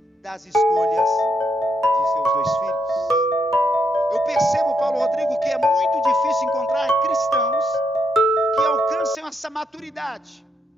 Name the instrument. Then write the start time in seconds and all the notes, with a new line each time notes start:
celesta
0.55 A4 G#5
0.76 E5
0.98 C#5 A5
1.19 E5
1.40 C#5
1.62 E5
1.83 C#5 B5
2.04 E5
2.25 C#5 C#6
2.47 E5
2.68 C#5
2.89 E5
3.10 B4 D6
3.32 E5
3.53 D5 B5
3.74 E5
3.95 D5
4.15 E5
4.36 D5 G#5
4.57 E5
4.78 D5
5.00 E5
5.21 D5
5.42 E5
5.63 C#5 A5
5.84 E5
6.05 C#5 B5
6.27 E5
6.48 C#5
6.69 E5
6.89 C#5 C#6
7.11 E5
7.32 C#5 D6
7.53 E5
7.74 C#5
7.95 E5
8.16 A4 E6
8.37 E5
8.58 C#5 C#6
8.78 E5
9.00 C#5